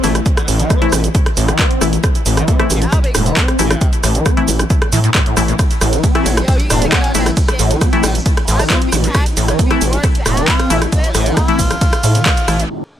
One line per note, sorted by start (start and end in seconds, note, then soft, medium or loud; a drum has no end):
0.04 0.20 A1 medium
0.04 0.17 A2 medium
0.04 0.23 E3 medium
0.04 0.23 A3 medium
0.04 0.23 E4 medium
0.04 open hi-hat loud
0.04 shaker medium
0.15 0.19 C4 medium
0.15 cross-stick medium
0.15 closed hi-hat medium
0.15 shaker soft
0.26 kick loud
0.26 closed hi-hat loud
0.26 shaker soft
0.37 cross-stick medium
0.37 closed hi-hat medium
0.37 shaker soft
0.48 0.64 A1 medium
0.48 0.61 A2 medium
0.48 open hi-hat loud
0.48 shaker medium
0.59 0.72 E3 loud
0.59 closed hi-hat medium
0.59 shaker soft
0.70 0.94 C4 medium
0.70 kick loud
0.70 cross-stick medium
0.70 closed hi-hat medium
0.70 shaker soft
0.82 0.94 E3 medium
0.82 0.94 A3 medium
0.82 0.94 E4 loud
0.82 closed hi-hat medium
0.92 1.09 A1 medium
0.92 1.05 A2 medium
0.92 cross-stick medium
0.92 open hi-hat loud
0.92 shaker medium
1.04 1.07 C4 medium
1.04 closed hi-hat medium
1.04 shaker soft
1.15 kick loud
1.15 closed hi-hat medium
1.15 shaker soft
1.26 cross-stick medium
1.26 closed hi-hat medium
1.37 1.53 A1 loud
1.37 1.50 A2 medium
1.37 open hi-hat loud
1.37 shaker medium
1.48 1.61 E3 loud
1.48 cross-stick loud
1.48 closed hi-hat medium
1.48 shaker soft
1.59 1.83 C4 medium
1.59 kick loud
1.59 clap loud
1.59 closed hi-hat loud
1.59 shaker soft
1.71 closed hi-hat medium
1.81 1.98 A1 medium
1.81 1.94 A2 medium
1.81 2.01 E3 medium
1.81 2.01 A3 medium
1.81 2.01 E4 medium
1.81 cross-stick medium
1.81 open hi-hat medium
1.81 shaker medium
1.93 1.96 C4 medium
1.93 closed hi-hat medium
1.93 shaker soft
2.04 kick loud
2.04 cross-stick loud
2.04 closed hi-hat loud
2.04 shaker soft
2.15 closed hi-hat medium
2.15 shaker soft
2.26 2.42 A1 loud
2.26 2.39 A2 medium
2.26 open hi-hat loud
2.26 shaker medium
2.37 2.49 E3 loud
2.37 cross-stick medium
2.37 closed hi-hat medium
2.37 shaker soft
2.48 2.72 C4 medium
2.48 kick loud
2.48 closed hi-hat medium
2.48 shaker soft
2.59 2.71 E3 medium
2.59 2.71 A3 medium
2.59 2.71 E4 loud
2.59 cross-stick medium
2.59 closed hi-hat medium
2.70 2.86 A1 medium
2.70 2.83 A2 medium
2.70 open hi-hat loud
2.70 shaker medium
2.82 2.85 C4 medium
2.82 closed hi-hat medium
2.82 shaker soft
2.92 kick loud
2.92 cross-stick medium
2.92 closed hi-hat medium
2.92 shaker soft
3.04 closed hi-hat medium
3.15 3.31 E1 medium
3.15 3.28 A2 medium
3.15 cross-stick loud
3.15 open hi-hat loud
3.15 shaker medium
3.26 3.38 E3 loud
3.26 closed hi-hat medium
3.26 shaker soft
3.37 3.61 C4 medium
3.37 kick loud
3.37 clap loud
3.37 closed hi-hat medium
3.37 shaker soft
3.48 cross-stick medium
3.48 closed hi-hat medium
3.59 3.75 A1 medium
3.59 3.72 A2 medium
3.59 3.79 E3 medium
3.59 3.79 A3 medium
3.59 3.79 E4 medium
3.59 open hi-hat loud
3.59 shaker medium
3.71 3.74 C4 medium
3.71 cross-stick loud
3.71 closed hi-hat medium
3.71 shaker soft
3.81 kick loud
3.81 closed hi-hat medium
3.81 shaker soft
3.93 closed hi-hat medium
3.93 shaker soft
4.03 4.20 A1 medium
4.03 4.17 A2 medium
4.03 cross-stick medium
4.03 open hi-hat loud
4.03 shaker medium
4.15 4.27 E3 loud
4.15 closed hi-hat medium
4.15 shaker soft
4.26 4.49 C4 medium
4.26 kick loud
4.26 cross-stick loud
4.26 closed hi-hat medium
4.26 shaker soft
4.37 4.49 E3 loud
4.37 4.49 A3 medium
4.37 4.49 E4 loud
4.37 closed hi-hat medium
4.48 4.64 A1 medium
4.48 4.61 A2 medium
4.48 open hi-hat loud
4.48 shaker medium
4.59 4.63 C4 medium
4.59 cross-stick medium
4.59 closed hi-hat medium
4.59 shaker soft
4.70 kick loud
4.70 closed hi-hat medium
4.70 shaker soft
4.82 cross-stick loud
4.82 closed hi-hat medium
4.92 5.09 A2 loud
4.92 4.99 E3 loud
4.92 open hi-hat loud
4.92 shaker medium
5.04 5.10 A2 loud
5.04 closed hi-hat medium
5.04 shaker soft
5.15 5.21 A2 loud
5.15 kick loud
5.15 cross-stick medium
5.15 clap loud
5.15 closed hi-hat medium
5.15 shaker soft
5.26 5.35 A2 medium
5.26 closed hi-hat medium
5.37 5.53 A1 loud
5.37 5.43 A2 medium
5.37 5.57 E3 medium
5.37 5.57 A3 medium
5.37 5.57 E4 medium
5.37 cross-stick medium
5.37 open hi-hat loud
5.37 shaker medium
5.48 5.54 A#2 loud
5.48 closed hi-hat medium
5.48 shaker soft
5.59 kick loud
5.59 cross-stick medium
5.59 closed hi-hat medium
5.59 ride medium
5.59 shaker soft
5.71 closed hi-hat medium
5.71 ride medium
5.71 shaker soft
5.81 5.98 A1 loud
5.81 5.94 A2 medium
5.81 cross-stick loud
5.81 open hi-hat loud
5.81 ride medium
5.81 shaker medium
5.93 6.05 E3 loud
5.93 closed hi-hat medium
5.93 ride medium
5.93 shaker soft
6.04 6.27 C4 medium
6.04 kick loud
6.04 closed hi-hat medium
6.04 ride medium
6.04 shaker soft
6.15 6.27 E3 medium
6.15 6.27 A3 medium
6.15 6.27 E4 loud
6.15 cross-stick medium
6.15 closed hi-hat soft
6.15 ride medium
6.26 6.42 A1 medium
6.26 6.39 A2 medium
6.26 open hi-hat loud
6.26 ride medium
6.26 shaker medium
6.37 6.41 C4 medium
6.37 cross-stick medium
6.37 closed hi-hat medium
6.37 ride medium
6.37 shaker soft
6.48 kick loud
6.48 closed hi-hat medium
6.48 ride medium
6.48 shaker soft
6.60 closed hi-hat medium
6.60 ride medium
6.70 6.87 E1 medium
6.70 6.83 A2 medium
6.70 cross-stick medium
6.70 open hi-hat loud
6.70 ride medium
6.70 shaker medium
6.82 6.94 E3 loud
6.82 closed hi-hat medium
6.82 ride medium
6.82 shaker soft
6.92 7.16 C4 medium
6.92 kick loud
6.92 cross-stick loud
6.92 clap loud
6.92 closed hi-hat medium
6.92 ride medium
6.92 shaker soft
7.04 closed hi-hat medium
7.04 ride medium
7.15 7.31 A1 medium
7.15 7.28 A2 medium
7.15 7.34 E3 medium
7.15 7.34 A3 medium
7.15 7.34 E4 medium
7.15 open hi-hat loud
7.15 ride medium
7.15 shaker medium
7.26 7.30 C4 medium
7.26 cross-stick medium
7.26 closed hi-hat soft
7.26 ride medium
7.26 shaker soft
7.37 kick loud
7.37 closed hi-hat medium
7.37 ride medium
7.37 shaker soft
7.48 cross-stick medium
7.48 closed hi-hat medium
7.48 ride medium
7.48 shaker soft
7.59 7.75 A1 medium
7.59 7.72 A2 medium
7.59 open hi-hat loud
7.59 ride medium
7.59 shaker medium
7.70 7.83 E3 loud
7.70 closed hi-hat medium
7.70 ride medium
7.70 shaker soft
7.81 8.05 C4 medium
7.81 kick loud
7.81 cross-stick medium
7.81 closed hi-hat medium
7.81 ride medium
7.81 shaker soft
7.93 8.05 E3 medium
7.93 8.05 A3 medium
7.93 8.05 E4 loud
7.93 closed hi-hat soft
7.93 ride medium
8.03 8.20 A1 medium
8.03 8.17 A2 medium
8.03 cross-stick medium
8.03 open hi-hat medium
8.03 ride medium
8.03 shaker medium
8.15 8.19 C4 medium
8.15 closed hi-hat medium
8.15 ride medium
8.15 shaker soft
8.26 kick loud
8.26 closed hi-hat medium
8.26 ride medium
8.26 shaker soft
8.37 cross-stick medium
8.37 closed hi-hat medium
8.37 ride medium
8.48 8.64 A1 loud
8.48 8.61 A2 medium
8.48 open hi-hat loud
8.48 ride medium
8.48 shaker medium
8.59 8.72 E3 loud
8.59 cross-stick medium
8.59 closed hi-hat medium
8.59 ride medium
8.59 shaker soft
8.70 8.94 C4 medium
8.70 kick loud
8.70 clap loud
8.70 closed hi-hat medium
8.70 ride medium
8.70 shaker soft
8.82 closed hi-hat medium
8.82 ride medium
8.92 9.09 A1 medium
8.92 9.05 A2 medium
8.92 cross-stick medium
8.92 open hi-hat medium
8.92 ride medium
8.92 shaker medium
9.04 9.07 C4 medium
9.04 closed hi-hat medium
9.04 ride medium
9.04 shaker soft
9.15 kick loud
9.15 cross-stick medium
9.15 closed hi-hat medium
9.15 ride medium
9.15 shaker soft
9.26 closed hi-hat medium
9.26 ride medium
9.26 shaker soft
9.37 9.53 A1 loud
9.37 9.50 A2 medium
9.37 open hi-hat loud
9.37 ride medium
9.37 shaker medium
9.48 9.61 E3 loud
9.48 cross-stick medium
9.48 closed hi-hat medium
9.48 ride medium
9.48 shaker soft
9.59 9.83 C4 medium
9.59 kick loud
9.59 closed hi-hat medium
9.59 ride medium
9.59 shaker soft
9.71 9.82 E3 loud
9.71 9.82 A3 medium
9.71 9.82 E4 loud
9.71 cross-stick medium
9.71 closed hi-hat medium
9.71 ride medium
9.81 9.98 A1 medium
9.81 9.94 A2 medium
9.81 open hi-hat medium
9.81 ride medium
9.81 shaker medium
9.93 9.96 C4 medium
9.93 closed hi-hat medium
9.93 ride medium
9.93 shaker soft
10.03 kick loud
10.03 cross-stick medium
10.03 closed hi-hat medium
10.03 ride medium
10.03 shaker soft
10.15 closed hi-hat medium
10.15 ride medium
10.26 10.42 E1 medium
10.26 10.39 A2 medium
10.26 cross-stick medium
10.26 open hi-hat loud
10.26 ride medium
10.26 shaker medium
10.37 10.49 E3 loud
10.37 closed hi-hat medium
10.37 ride medium
10.37 shaker soft
10.48 10.72 C4 medium
10.48 kick loud
10.48 clap loud
10.48 closed hi-hat medium
10.48 ride medium
10.48 shaker soft
10.59 cross-stick medium
10.59 closed hi-hat medium
10.59 ride medium
10.70 10.86 A1 medium
10.70 10.83 A2 medium
10.70 10.90 E3 medium
10.70 10.90 A3 medium
10.70 10.90 E4 medium
10.70 open hi-hat medium
10.70 ride medium
10.70 shaker medium
10.82 10.85 C4 medium
10.82 cross-stick medium
10.82 closed hi-hat medium
10.82 ride medium
10.82 shaker soft
10.92 kick loud
10.92 closed hi-hat loud
10.92 ride medium
10.92 shaker soft
11.04 closed hi-hat medium
11.04 ride medium
11.04 shaker soft
11.15 11.31 A1 medium
11.15 11.28 A2 medium
11.15 cross-stick medium
11.15 open hi-hat loud
11.15 ride medium
11.15 shaker medium
11.26 11.38 E3 loud
11.26 closed hi-hat medium
11.26 ride medium
11.26 shaker soft
11.37 11.61 C4 medium
11.37 kick loud
11.37 cross-stick medium
11.37 closed hi-hat medium
11.37 ride medium
11.37 shaker soft
11.48 11.60 E3 medium
11.48 11.60 A3 medium
11.48 11.60 E4 loud
11.48 closed hi-hat medium
11.48 ride medium
11.59 11.75 A1 medium
11.59 11.72 A2 medium
11.59 kick medium
11.59 open hi-hat loud
11.59 ride medium
11.59 shaker medium
11.70 11.74 C4 medium
11.70 cross-stick medium
11.70 closed hi-hat medium
11.70 ride medium
11.70 shaker soft
11.81 kick loud
11.81 closed hi-hat medium
11.81 ride medium
11.81 shaker soft
11.93 cross-stick medium
11.93 closed hi-hat medium
11.93 ride medium
11.93 shaker soft
12.03 12.16 A2 medium
12.03 12.20 A2 loud
12.03 open hi-hat loud
12.03 ride medium
12.03 shaker medium
12.15 12.27 E3 loud
12.15 closed hi-hat medium
12.15 ride medium
12.15 shaker soft
12.26 12.49 C4 medium
12.26 kick loud
12.26 cross-stick medium
12.26 clap loud
12.26 closed hi-hat medium
12.26 ride medium
12.26 shaker soft
12.37 closed hi-hat medium
12.37 ride medium
12.37 shaker soft
12.48 12.64 A1 loud
12.48 12.61 A2 medium
12.48 12.68 E3 medium
12.48 12.68 A3 medium
12.48 12.68 E4 medium
12.48 cross-stick medium
12.48 open hi-hat medium
12.48 ride medium
12.48 shaker medium
12.59 12.63 C4 medium
12.59 closed hi-hat medium
12.59 ride medium
12.59 shaker soft
12.70 12.84 A2 medium
12.70 downlifter medium